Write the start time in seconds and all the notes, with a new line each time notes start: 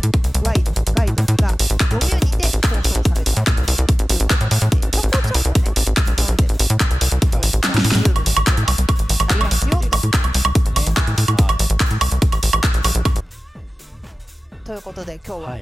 0.03 A2, closed hi-hat
0.14 kick, closed hi-hat
0.24 C2, closed hi-hat
0.34 C2, closed hi-hat
0.45 C2, closed hi-hat
0.55 kick, closed hi-hat
0.66 A1, closed hi-hat
0.76 A1, closed hi-hat
0.87 A1, closed hi-hat
0.97 kick, closed hi-hat
1.07 A2, closed hi-hat
1.18 A2, closed hi-hat
1.28 A2, closed hi-hat
1.39 kick, closed hi-hat
1.49 A1, closed hi-hat
1.59 A1, open hi-hat
1.70 A1, closed hi-hat
1.80 kick, clap, closed hi-hat
1.91 A2, closed hi-hat
2.01 C2, open hi-hat
2.12 C2, closed hi-hat
2.22 kick, closed hi-hat
2.32 A1, closed hi-hat
2.43 A1, open hi-hat
2.53 A1, closed hi-hat
2.64 kick, clap, closed hi-hat
2.74 A#1, closed hi-hat
2.84 A#1, open hi-hat
2.95 A#1, closed hi-hat
3.05 kick, closed hi-hat
3.16 A1, closed hi-hat
3.26 A1, open hi-hat
3.37 A2, closed hi-hat
3.47 kick, clap, closed hi-hat
3.57 C2, closed hi-hat
3.68 C2, open hi-hat
3.78 C2, closed hi-hat
3.89 kick, closed hi-hat
3.99 A1, closed hi-hat
4.09 A1, open hi-hat
4.20 A1, closed hi-hat
4.30 kick, clap, closed hi-hat
4.41 A2, closed hi-hat
4.51 A2, open hi-hat
4.62 A2, closed hi-hat
4.72 kick, closed hi-hat
4.82 A1, closed hi-hat
4.93 A1, open hi-hat
5.03 A1, closed hi-hat
5.14 kick, clap, closed hi-hat
5.24 A2, closed hi-hat
5.34 C2, open hi-hat
5.45 C2, closed hi-hat
5.55 kick, closed hi-hat
5.66 A1, closed hi-hat
5.76 A1, open hi-hat
5.87 A1, closed hi-hat
5.97 kick, clap, closed hi-hat
6.07 A#1, closed hi-hat
6.18 A#1, open hi-hat
6.28 A#1, closed hi-hat
6.39 kick, closed hi-hat
6.49 A1, closed hi-hat
6.59 A1, open hi-hat
6.70 A2, closed hi-hat
6.80 kick, clap, closed hi-hat
6.91 C2, closed hi-hat
7.01 C2, open hi-hat
7.12 C2, closed hi-hat
7.22 kick, closed hi-hat
7.32 A1, closed hi-hat
7.43 A1, open hi-hat
7.53 A1, closed hi-hat
7.64 snare, clap, closed hi-hat
7.74 A2, snare, closed hi-hat
7.84 A2, open hi-hat
7.91 A2, snare, closed hi-hat
8.05 kick, closed hi-hat
8.16 A1, closed hi-hat, high woodblock
8.26 A1, open hi-hat
8.37 A1, closed hi-hat, high woodblock
8.47 kick, clap, closed hi-hat
8.57 A2, closed hi-hat
8.68 C2, open hi-hat, high woodblock
8.78 C2, closed hi-hat
8.89 kick, closed hi-hat, high woodblock
8.99 A1, closed hi-hat
9.09 A1, open hi-hat
9.20 A1, closed hi-hat, high woodblock
9.30 kick, clap, closed hi-hat
9.41 A#1, closed hi-hat, high woodblock
9.51 A#1, open hi-hat
9.62 A#1, closed hi-hat
9.72 kick, closed hi-hat, high woodblock
9.82 A1, closed hi-hat
9.93 A1, open hi-hat, high woodblock
10.03 A2, closed hi-hat
10.14 kick, clap, closed hi-hat
10.24 C2, closed hi-hat, high woodblock
10.34 C2, open hi-hat
10.45 C2, closed hi-hat, high woodblock
10.55 kick, closed hi-hat
10.66 A1, closed hi-hat
10.76 A1, open hi-hat, high woodblock
10.86 A1, closed hi-hat
10.97 kick, clap, closed hi-hat, high woodblock
11.07 A2, closed hi-hat
11.18 A2, open hi-hat
11.28 A2, closed hi-hat, high woodblock
11.39 kick, closed hi-hat
11.49 A1, closed hi-hat, high woodblock
11.59 A1, open hi-hat
11.70 A1, closed hi-hat
11.80 kick, clap, closed hi-hat, high woodblock
11.91 A2, closed hi-hat
12.01 C2, open hi-hat, high woodblock
12.12 C2, closed hi-hat
12.22 kick, closed hi-hat
12.32 A1, closed hi-hat, high woodblock
12.43 A1, open hi-hat
12.53 A1, closed hi-hat, high woodblock
12.64 kick, clap, closed hi-hat
12.74 A#1, closed hi-hat
12.84 A#1, open hi-hat, high woodblock
12.95 A#1, closed hi-hat
13.05 kick, closed hi-hat, high woodblock
13.16 A1, closed hi-hat